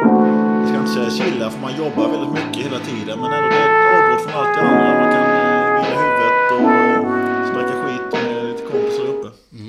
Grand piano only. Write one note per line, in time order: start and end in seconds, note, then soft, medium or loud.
0.01 4.59 E3 medium
0.01 4.67 A3 soft
0.01 1.95 C4 soft
0.01 1.95 D4 soft
0.06 4.68 F#4 medium
1.96 4.67 C4 soft
1.96 4.67 D4 soft
1.96 4.67 E4 soft
1.96 4.68 C5 soft
4.60 9.25 E3 medium
4.60 6.56 B3 medium
4.66 6.58 C#4 soft
4.66 9.25 D#4 medium
4.71 9.25 F#4 medium
6.58 9.25 B3 soft
6.58 9.25 C#4 soft
6.58 9.25 E4 soft
7.56 8.39 B4 soft
8.13 9.06 A#4 soft
8.73 9.25 G#4 soft